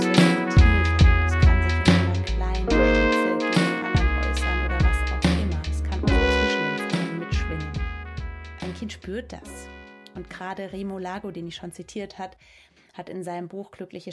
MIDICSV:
0, 0, Header, 1, 5, 480
1, 0, Start_track
1, 0, Tempo, 845070
1, 1531, Time_signature, 4, 2, 24, 8
1, 7862, End_track
2, 0, Start_track
2, 0, Title_t, "Muted trumpet"
2, 0, Program_c, 0, 59
2, 23, Note_on_c, 0, 69, 72
2, 91, Note_off_c, 0, 69, 0
2, 104, Note_on_c, 0, 64, 75
2, 239, Note_off_c, 0, 64, 0
2, 263, Note_on_c, 0, 66, 64
2, 331, Note_off_c, 0, 66, 0
2, 344, Note_on_c, 0, 68, 79
2, 555, Note_off_c, 0, 68, 0
2, 588, Note_on_c, 0, 68, 81
2, 744, Note_on_c, 0, 66, 76
2, 752, Note_off_c, 0, 68, 0
2, 812, Note_off_c, 0, 66, 0
2, 828, Note_on_c, 0, 64, 77
2, 1193, Note_off_c, 0, 64, 0
2, 1547, Note_on_c, 0, 72, 103
2, 1913, Note_off_c, 0, 72, 0
2, 1944, Note_on_c, 0, 68, 75
2, 2025, Note_on_c, 0, 66, 83
2, 2034, Note_off_c, 0, 68, 0
2, 2160, Note_off_c, 0, 66, 0
2, 2180, Note_on_c, 0, 66, 73
2, 2250, Note_off_c, 0, 66, 0
2, 2270, Note_on_c, 0, 68, 73
2, 2478, Note_off_c, 0, 68, 0
2, 2508, Note_on_c, 0, 68, 85
2, 2641, Note_off_c, 0, 68, 0
2, 2663, Note_on_c, 0, 66, 77
2, 2731, Note_off_c, 0, 66, 0
2, 2743, Note_on_c, 0, 68, 76
2, 2955, Note_off_c, 0, 68, 0
2, 3462, Note_on_c, 0, 71, 115
2, 3830, Note_off_c, 0, 71, 0
2, 3857, Note_on_c, 0, 68, 80
2, 3928, Note_off_c, 0, 68, 0
2, 3932, Note_on_c, 0, 64, 69
2, 4072, Note_off_c, 0, 64, 0
2, 4088, Note_on_c, 0, 66, 71
2, 4163, Note_off_c, 0, 66, 0
2, 4174, Note_on_c, 0, 68, 77
2, 4390, Note_off_c, 0, 68, 0
2, 4420, Note_on_c, 0, 68, 84
2, 4557, Note_off_c, 0, 68, 0
2, 4573, Note_on_c, 0, 66, 70
2, 4646, Note_off_c, 0, 66, 0
2, 4657, Note_on_c, 0, 64, 79
2, 5028, Note_off_c, 0, 64, 0
2, 5382, Note_on_c, 0, 71, 110
2, 5750, Note_off_c, 0, 71, 0
2, 5779, Note_on_c, 0, 68, 76
2, 5849, Note_off_c, 0, 68, 0
2, 5863, Note_on_c, 0, 68, 84
2, 5998, Note_off_c, 0, 68, 0
2, 6021, Note_on_c, 0, 66, 70
2, 6090, Note_off_c, 0, 66, 0
2, 6095, Note_on_c, 0, 68, 72
2, 6311, Note_off_c, 0, 68, 0
2, 6339, Note_on_c, 0, 64, 91
2, 6476, Note_off_c, 0, 64, 0
2, 6498, Note_on_c, 0, 66, 76
2, 6569, Note_off_c, 0, 66, 0
2, 6580, Note_on_c, 0, 68, 79
2, 6793, Note_off_c, 0, 68, 0
2, 7862, End_track
3, 0, Start_track
3, 0, Title_t, "Felt piano"
3, 0, Program_c, 1, 0
3, 0, Control_c, 1, 64, 127
3, 0, Note_on_c, 1, 54, 70
3, 0, Note_on_c, 1, 59, 65
3, 0, Note_on_c, 1, 64, 56
3, 0, Note_on_c, 1, 68, 73
3, 0, Note_on_c, 1, 73, 63
3, 1497, Note_off_c, 1, 54, 0
3, 1507, Note_off_c, 1, 59, 0
3, 1518, Note_off_c, 1, 64, 0
3, 1520, Note_on_c, 1, 58, 70
3, 1529, Note_off_c, 1, 68, 0
3, 1539, Control_c, 1, 64, 0
3, 1541, Note_on_c, 1, 63, 64
3, 1543, Note_off_c, 1, 73, 0
3, 1563, Note_on_c, 1, 68, 58
3, 1585, Note_on_c, 1, 72, 76
3, 1639, Control_c, 1, 64, 127
3, 3423, Note_off_c, 1, 58, 0
3, 3426, Note_on_c, 1, 56, 57
3, 3433, Note_off_c, 1, 63, 0
3, 3444, Note_off_c, 1, 68, 0
3, 3449, Note_on_c, 1, 61, 62
3, 3455, Note_off_c, 1, 72, 0
3, 3457, Control_c, 1, 64, 0
3, 3472, Note_on_c, 1, 66, 66
3, 3491, Note_on_c, 1, 70, 62
3, 3519, Note_off_c, 1, 70, 0
3, 3529, Note_on_c, 1, 71, 74
3, 3556, Control_c, 1, 64, 127
3, 5336, Note_off_c, 1, 56, 0
3, 5347, Note_off_c, 1, 61, 0
3, 5350, Note_on_c, 1, 56, 66
3, 5359, Note_off_c, 1, 66, 0
3, 5372, Note_on_c, 1, 61, 67
3, 5387, Note_off_c, 1, 71, 0
3, 5395, Note_on_c, 1, 66, 66
3, 5416, Note_on_c, 1, 71, 74
3, 7258, Note_off_c, 1, 56, 0
3, 7269, Note_off_c, 1, 61, 0
3, 7280, Note_off_c, 1, 66, 0
3, 7291, Note_off_c, 1, 71, 0
3, 7299, Control_c, 1, 64, 0
3, 7862, End_track
4, 0, Start_track
4, 0, Title_t, "Analog synth bass"
4, 0, Program_c, 2, 38
4, 324, Note_on_c, 2, 40, 93
4, 1025, Note_off_c, 2, 40, 0
4, 1059, Note_on_c, 2, 42, 99
4, 1259, Note_off_c, 2, 42, 0
4, 1298, Note_on_c, 2, 33, 87
4, 1498, Note_off_c, 2, 33, 0
4, 1537, Note_on_c, 2, 32, 114
4, 1738, Note_off_c, 2, 32, 0
4, 2244, Note_on_c, 2, 36, 98
4, 2945, Note_off_c, 2, 36, 0
4, 2974, Note_on_c, 2, 39, 99
4, 3176, Note_off_c, 2, 39, 0
4, 3217, Note_on_c, 2, 38, 96
4, 3418, Note_off_c, 2, 38, 0
4, 3452, Note_on_c, 2, 37, 110
4, 3655, Note_off_c, 2, 37, 0
4, 4161, Note_on_c, 2, 39, 82
4, 4863, Note_off_c, 2, 39, 0
4, 4896, Note_on_c, 2, 40, 82
4, 5097, Note_off_c, 2, 40, 0
4, 5136, Note_on_c, 2, 38, 86
4, 5338, Note_off_c, 2, 38, 0
4, 5377, Note_on_c, 2, 37, 104
4, 5578, Note_off_c, 2, 37, 0
4, 6084, Note_on_c, 2, 39, 87
4, 6785, Note_off_c, 2, 39, 0
4, 6814, Note_on_c, 2, 40, 86
4, 7016, Note_off_c, 2, 40, 0
4, 7055, Note_on_c, 2, 38, 87
4, 7257, Note_off_c, 2, 38, 0
4, 7862, End_track
5, 0, Start_track
5, 0, Title_t, "Drums"
5, 10, Note_on_c, 9, 42, 48
5, 67, Note_off_c, 9, 42, 0
5, 80, Note_on_c, 9, 42, 78
5, 94, Note_on_c, 9, 54, 67
5, 101, Note_on_c, 9, 38, 103
5, 137, Note_off_c, 9, 42, 0
5, 151, Note_off_c, 9, 54, 0
5, 158, Note_off_c, 9, 38, 0
5, 322, Note_on_c, 9, 36, 82
5, 332, Note_on_c, 9, 42, 70
5, 379, Note_off_c, 9, 36, 0
5, 389, Note_off_c, 9, 42, 0
5, 483, Note_on_c, 9, 42, 42
5, 540, Note_off_c, 9, 42, 0
5, 562, Note_on_c, 9, 42, 85
5, 572, Note_on_c, 9, 36, 91
5, 619, Note_off_c, 9, 42, 0
5, 629, Note_off_c, 9, 36, 0
5, 808, Note_on_c, 9, 42, 61
5, 811, Note_on_c, 9, 36, 84
5, 865, Note_off_c, 9, 42, 0
5, 868, Note_off_c, 9, 36, 0
5, 962, Note_on_c, 9, 42, 51
5, 1019, Note_off_c, 9, 42, 0
5, 1052, Note_on_c, 9, 54, 54
5, 1054, Note_on_c, 9, 42, 85
5, 1067, Note_on_c, 9, 38, 115
5, 1109, Note_off_c, 9, 54, 0
5, 1111, Note_off_c, 9, 42, 0
5, 1124, Note_off_c, 9, 38, 0
5, 1219, Note_on_c, 9, 42, 34
5, 1276, Note_off_c, 9, 42, 0
5, 1289, Note_on_c, 9, 42, 60
5, 1346, Note_off_c, 9, 42, 0
5, 1447, Note_on_c, 9, 42, 43
5, 1503, Note_off_c, 9, 42, 0
5, 1535, Note_on_c, 9, 42, 93
5, 1592, Note_off_c, 9, 42, 0
5, 1673, Note_on_c, 9, 42, 34
5, 1730, Note_off_c, 9, 42, 0
5, 1774, Note_on_c, 9, 42, 69
5, 1831, Note_off_c, 9, 42, 0
5, 1932, Note_on_c, 9, 42, 52
5, 1989, Note_off_c, 9, 42, 0
5, 2003, Note_on_c, 9, 42, 73
5, 2013, Note_on_c, 9, 54, 66
5, 2024, Note_on_c, 9, 38, 94
5, 2059, Note_off_c, 9, 42, 0
5, 2070, Note_off_c, 9, 54, 0
5, 2081, Note_off_c, 9, 38, 0
5, 2242, Note_on_c, 9, 36, 80
5, 2252, Note_on_c, 9, 42, 69
5, 2298, Note_off_c, 9, 36, 0
5, 2309, Note_off_c, 9, 42, 0
5, 2402, Note_on_c, 9, 42, 46
5, 2458, Note_off_c, 9, 42, 0
5, 2480, Note_on_c, 9, 42, 77
5, 2537, Note_off_c, 9, 42, 0
5, 2725, Note_on_c, 9, 42, 61
5, 2729, Note_on_c, 9, 36, 87
5, 2782, Note_off_c, 9, 42, 0
5, 2785, Note_off_c, 9, 36, 0
5, 2879, Note_on_c, 9, 42, 48
5, 2936, Note_off_c, 9, 42, 0
5, 2966, Note_on_c, 9, 42, 85
5, 2970, Note_on_c, 9, 54, 60
5, 2979, Note_on_c, 9, 38, 116
5, 3023, Note_off_c, 9, 42, 0
5, 3026, Note_off_c, 9, 54, 0
5, 3036, Note_off_c, 9, 38, 0
5, 3133, Note_on_c, 9, 42, 33
5, 3190, Note_off_c, 9, 42, 0
5, 3204, Note_on_c, 9, 42, 59
5, 3261, Note_off_c, 9, 42, 0
5, 3363, Note_on_c, 9, 42, 44
5, 3420, Note_off_c, 9, 42, 0
5, 3450, Note_on_c, 9, 36, 120
5, 3451, Note_on_c, 9, 42, 83
5, 3507, Note_off_c, 9, 36, 0
5, 3508, Note_off_c, 9, 42, 0
5, 3588, Note_on_c, 9, 42, 33
5, 3645, Note_off_c, 9, 42, 0
5, 3691, Note_on_c, 9, 42, 70
5, 3748, Note_off_c, 9, 42, 0
5, 3849, Note_on_c, 9, 42, 48
5, 3905, Note_off_c, 9, 42, 0
5, 3917, Note_on_c, 9, 42, 77
5, 3933, Note_on_c, 9, 54, 63
5, 3939, Note_on_c, 9, 38, 89
5, 3974, Note_off_c, 9, 42, 0
5, 3990, Note_off_c, 9, 54, 0
5, 3996, Note_off_c, 9, 38, 0
5, 4159, Note_on_c, 9, 36, 76
5, 4167, Note_on_c, 9, 42, 71
5, 4215, Note_off_c, 9, 36, 0
5, 4224, Note_off_c, 9, 42, 0
5, 4318, Note_on_c, 9, 42, 51
5, 4375, Note_off_c, 9, 42, 0
5, 4398, Note_on_c, 9, 42, 81
5, 4408, Note_on_c, 9, 36, 93
5, 4455, Note_off_c, 9, 42, 0
5, 4465, Note_off_c, 9, 36, 0
5, 4642, Note_on_c, 9, 42, 64
5, 4646, Note_on_c, 9, 36, 76
5, 4698, Note_off_c, 9, 42, 0
5, 4703, Note_off_c, 9, 36, 0
5, 4797, Note_on_c, 9, 42, 54
5, 4854, Note_off_c, 9, 42, 0
5, 4884, Note_on_c, 9, 42, 94
5, 4889, Note_on_c, 9, 54, 55
5, 4898, Note_on_c, 9, 38, 117
5, 4941, Note_off_c, 9, 42, 0
5, 4946, Note_off_c, 9, 54, 0
5, 4954, Note_off_c, 9, 38, 0
5, 5052, Note_on_c, 9, 42, 37
5, 5108, Note_off_c, 9, 42, 0
5, 5124, Note_on_c, 9, 42, 59
5, 5181, Note_off_c, 9, 42, 0
5, 5280, Note_on_c, 9, 42, 43
5, 5337, Note_off_c, 9, 42, 0
5, 5368, Note_on_c, 9, 42, 85
5, 5425, Note_off_c, 9, 42, 0
5, 5507, Note_on_c, 9, 42, 35
5, 5564, Note_off_c, 9, 42, 0
5, 5607, Note_on_c, 9, 42, 65
5, 5664, Note_off_c, 9, 42, 0
5, 5767, Note_on_c, 9, 36, 91
5, 5767, Note_on_c, 9, 42, 49
5, 5824, Note_off_c, 9, 36, 0
5, 5824, Note_off_c, 9, 42, 0
5, 5834, Note_on_c, 9, 42, 64
5, 5852, Note_on_c, 9, 54, 65
5, 5855, Note_on_c, 9, 38, 98
5, 5891, Note_off_c, 9, 42, 0
5, 5909, Note_off_c, 9, 54, 0
5, 5912, Note_off_c, 9, 38, 0
5, 5996, Note_on_c, 9, 42, 38
5, 6053, Note_off_c, 9, 42, 0
5, 6080, Note_on_c, 9, 36, 90
5, 6088, Note_on_c, 9, 42, 67
5, 6137, Note_off_c, 9, 36, 0
5, 6145, Note_off_c, 9, 42, 0
5, 6240, Note_on_c, 9, 42, 45
5, 6296, Note_off_c, 9, 42, 0
5, 6320, Note_on_c, 9, 42, 72
5, 6332, Note_on_c, 9, 36, 49
5, 6377, Note_off_c, 9, 42, 0
5, 6388, Note_off_c, 9, 36, 0
5, 6488, Note_on_c, 9, 36, 58
5, 6492, Note_on_c, 9, 42, 38
5, 6545, Note_off_c, 9, 36, 0
5, 6549, Note_off_c, 9, 42, 0
5, 6566, Note_on_c, 9, 42, 63
5, 6572, Note_on_c, 9, 36, 63
5, 6622, Note_off_c, 9, 42, 0
5, 6628, Note_off_c, 9, 36, 0
5, 6721, Note_on_c, 9, 42, 54
5, 6728, Note_on_c, 9, 36, 63
5, 6778, Note_off_c, 9, 42, 0
5, 6785, Note_off_c, 9, 36, 0
5, 6807, Note_on_c, 9, 54, 52
5, 6811, Note_on_c, 9, 42, 90
5, 6812, Note_on_c, 9, 36, 90
5, 6864, Note_off_c, 9, 54, 0
5, 6867, Note_off_c, 9, 42, 0
5, 6869, Note_off_c, 9, 36, 0
5, 6968, Note_on_c, 9, 36, 83
5, 6978, Note_on_c, 9, 42, 32
5, 7025, Note_off_c, 9, 36, 0
5, 7035, Note_off_c, 9, 42, 0
5, 7048, Note_on_c, 9, 42, 63
5, 7052, Note_on_c, 9, 36, 89
5, 7105, Note_off_c, 9, 42, 0
5, 7108, Note_off_c, 9, 36, 0
5, 7205, Note_on_c, 9, 42, 40
5, 7219, Note_on_c, 9, 38, 88
5, 7262, Note_off_c, 9, 42, 0
5, 7276, Note_off_c, 9, 38, 0
5, 7862, End_track
0, 0, End_of_file